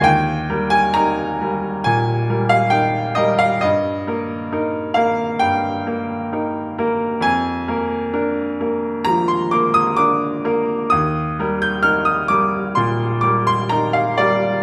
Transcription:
\new Staff \with { instrumentName = "Grand piano" } { \time 4/4 \key ees \major \tempo 4 = 66 << { g''8. aes''16 bes''4 aes''8. f''16 g''8 ees''16 f''16 | ees''4. f''8 g''4. r8 | aes''2 bes''16 c'''16 d'''16 ees'''16 d'''4 | ees'''8. g'''16 f'''16 ees'''16 d'''8 c'''8 d'''16 c'''16 bes''16 f''16 d''8 | } \\ { ees,8 <g bes'>8 <ees' bes'>8 <g bes'>8 bes,8 <g bes'>8 <ees' bes'>8 <g bes'>8 | g,8 <bes bes'>8 <ees' bes'>8 <bes bes'>8 g,8 <bes bes'>8 <ees' bes'>8 <bes bes'>8 | f,8 <bes bes'>8 <d' bes'>8 <bes bes'>8 f8 <bes bes'>8 <d' bes'>8 <bes bes'>8 | ees,8 <g bes'>8 <ees' bes'>8 <g bes'>8 bes,8 <g bes'>8 <ees' bes'>8 <g bes'>8 | } >> }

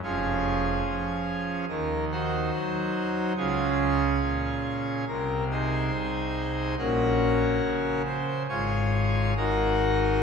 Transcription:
<<
  \new Staff \with { instrumentName = "Pipe organ" } { \time 4/4 \key des \major \tempo 4 = 70 <des' f' aes'>2 bes'8 <ees' ges' c''>4. | <des' f' aes'>2 bes'8 <ees' aes' c''>4. | <des' ges' bes'>4. c''8 <f' aes' des''>4 <ees' ges' bes'>4 | }
  \new Staff \with { instrumentName = "Pipe organ" } { \clef bass \time 4/4 \key des \major <f,, f,>4 f4 <ees, ees>4 ges4 | <des, des>4 bes,4 <c, c>4 c,4 | <bes,, bes,>4 des4 <aes,, aes,>4 <aes,, aes,>4 | }
>>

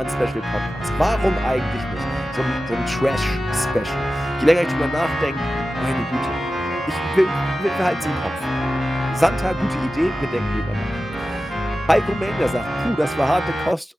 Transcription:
<<
  \new Staff \with { instrumentName = "Pipe organ" } { \time 3/4 \key des \major \tempo 4 = 79 << { r8 aes''8 ees''8 f''8 ges''8 bes''8 | aes''8 ges''8 bes''8 aes''8 f''4 | ees''8 des''8 ees''16 f''16 ees''16 des''16 c''16 bes'16 c''16 des''16 | ees''8 f''16 g''4~ g''16 aes''8 f''8 |
c''4 ees''4 des''16 c''16 bes'16 des''16 | c''16 des''16 ees''16 f''4~ f''16 g''4 | } \\ { f'8 ees'8 f'16 ges'16 f'16 ees'16 des'16 bes16 c'16 des'16 | ees'8 f'16 ges'4~ ges'16 aes'8 f'8 | ees'4 aes'8 g'8 f'4 | ees'4 des'16 bes16 c'16 des'16 ees'16 f'16 g'16 aes'16 |
f'8 ees'16 f'4~ f'16 g'4 | f'8 aes'8 ees'8 f'8 g'8 bes'8 | } >> }
  \new Staff \with { instrumentName = "Pipe organ" } { \clef bass \time 3/4 \key des \major <des, des>8 <bes,, bes,>8 <aes,, aes,>4 <bes,, bes,>8 <des, des>8 | <c, c>8 <bes,, bes,>8 <aes,, aes,>8 <c, c>8 <des, des>4 | <c, c>8 <ees, ees>8 <bes,, bes,>8 <c, c>8 <des, des>8 <f, f>8 | <ees, ees>8 <des, des>8 <f, f>8 <ees, ees>8 <c, c>4 |
<aes,, aes,>8 <c, c>8 <g,, g,>8 <aes,, aes,>8 <bes,, bes,>8 <des, des>8 | <aes,, aes,>8 <bes,, bes,>8 <c, c>8 <des, des>8 <ees, ees>4 | }
>>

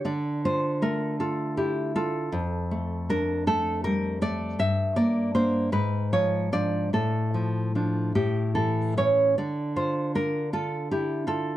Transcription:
\new Staff \with { instrumentName = "Nylon-string guitar" } { \time 6/8 \key d \minor \tempo 4. = 53 << { d''8 c''8 bes'8 a'8 g'8 a'8~ | a'4 bes'8 a'8 bes'8 d''8 | e''8 d''8 c''8 b'8 cis''8 d''8 | a'4. g'8 a'8 cis''8 |
d''8 c''8 bes'8 a'8 g'8 a'8 | } \\ { d8 f'8 a8 f'8 e'8 f'8 | f,8 a8 d'8 a8 g8 a8 | g,8 bes8 <bes d'>8 gis,8 eis8 <eis d'>8 | a,8 f8 <f d'>8 a,8 e8 <e cis'>8 |
d8 f'8 d'8 f'8 e'8 f'8 | } >> }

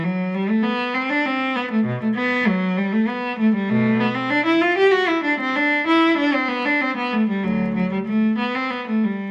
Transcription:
\new Staff \with { instrumentName = "Cello" } { \time 3/4 \key b \phrygian \tempo 4 = 97 fis8 g16 a16 b8 c'16 d'16 c'8 b16 a16 | b,16 a16 b8 fis8 g16 a16 b8 a16 g16 | <b, a>8 b16 c'16 d'16 e'16 f'16 g'16 fis'16 e'16 d'16 c'16 | d'8 e'8 d'16 c'16 b16 d'16 c'16 b16 a16 g16 |
<d, fis>8 fis16 g16 a8 b16 c'16 b16 a16 g8 | }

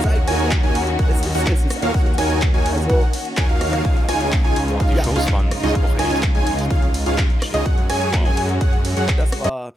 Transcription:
<<
  \new Staff \with { instrumentName = "Analog synth lead" } { \time 4/4 \key ees \minor \tempo 4 = 126 ges''16 r16 aes''8 r16 aes''16 r8 ges''16 r8 ges''16 r8. f''16 | ges''16 r16 aes''8 r16 aes''16 r8 ges''16 r8. aes''16 f''8. | f''16 r16 aes''8 r16 aes''16 r8 f''16 r8 f''16 r8. ees''16 | f''16 r16 aes''8 r16 aes''16 r8 f''16 r8 f''16 r8. ees''16 |
ges''16 r16 aes''8 r16 aes''16 r8 ges''16 r8 ges''16 r8. ees''16 | }
  \new Staff \with { instrumentName = "Supersaw synth" } { \time 4/4 \key ees \minor <ees' ges' bes' des'' ges''>16 r16 <ees' ges' bes' des'' aes''>8 r16 <ees' ges' bes' des'' aes''>16 r8 <ees' ges' bes' des'' ges''>16 r8 <ees' ges' bes' des'' ges''>16 r8. <ees' ges' bes' des'' f''>16 | <ees' ges' bes' des'' ges''>16 r16 <ees' ges' bes' des'' aes''>8 r16 <ees' ges' bes' des'' aes''>16 r8 <ees' ges' bes' des'' ges''>16 r8. <ees' ges' bes' des'' aes''>16 <ees' ges' bes' des'' f''>8. | <ees' f' aes' des'' f''>16 r16 <ees' f' aes' des'' aes''>8 r16 <ees' f' aes' des'' aes''>16 r8 <ees' f' aes' des'' f''>16 r8 <ees' f' aes' des'' f''>16 r8. <ees' f' aes' des'' ees''>16 | <ees' f' aes' des'' f''>16 r16 <ees' f' aes' des'' aes''>8 r16 <ees' f' aes' des'' aes''>16 r8 <ees' f' aes' des'' f''>16 r8 <ees' f' aes' des'' f''>16 r8. <ees' f' aes' des'' ees''>16 |
<aes' des'' ges''>16 r16 <aes' des'' aes''>8 r16 <aes' des'' aes''>16 r8 <aes' des'' ges''>16 r8 <aes' des'' ges''>16 r8. <aes' des'' ees''>16 | }
  \new Staff \with { instrumentName = "String section" } { \time 4/4 \key ees \minor << { <ees des' ges'>1~ | <ees des' ges'>1 | <des ees' f'>1~ | <des ees' f'>1 |
<des' ges'>1 | } \\ { bes1~ | bes1 | aes1~ | aes1~ |
aes1 | } >> }
  \new Staff \with { instrumentName = "Detuned saw bass" } { \clef bass \time 4/4 \key ees \minor ees,8 ees,8. ees,8. ees,8. ees,16 r8. ees,16 | ees,8 ees,8. ees,8. ees,16 r8. ees,16 ees,8. | des,8 des,8. des,8. des,8. des,16 r8. des,16 | des,8 des,8. des,8. des,8. des,16 r8. des,16 |
ges,8 ges,8. ges,8. ges,8. ges,16 r8. ges,16 | }
  \new DrumStaff \with { instrumentName = "Drums" } \drummode { \time 4/4 <hh bd>16 hh16 <hho cymr ss>16 hh16 <hc hh bd>16 hh16 <hho cymr>16 hh16 <hh bd>16 hh16 <hho cymr>16 hh16 <hc hh bd>16 hh16 <hho cymr ss>16 hh16 | <hh bd>16 hh16 <hho cymr ss>16 hh16 <hc hh bd>16 hh16 <hho cymr>16 hh16 <hh bd>16 hh16 <hho cymr>16 hh16 <hc hh bd>16 hh16 <hho cymr ss>16 <hh ss>16 | <hh bd>16 hh16 <hho cymr ss>16 hh16 <hc hh bd>16 hh16 <hho cymr>16 hh16 <hh bd>16 hh16 <hho cymr>16 hh16 <hc hh bd>16 hh16 <hho cymr ss>16 hh16 | <hh bd>16 hh16 <hho cymr ss>16 hh16 <hc hh bd>16 hh16 <hho cymr>16 hh16 <hh bd>16 hh16 <hho cymr>16 hh16 <hc hh bd>16 hh16 <hho cymr ss>16 hh16 |
<hh bd>16 hh16 <hho cymr ss>16 hh16 <hc hh bd>16 hh16 <hho cymr>16 hh16 <hh bd>16 hh16 <hho cymr>16 hh16 <hc hh bd>16 hh16 <hho cymr ss>16 hh16 | }
>>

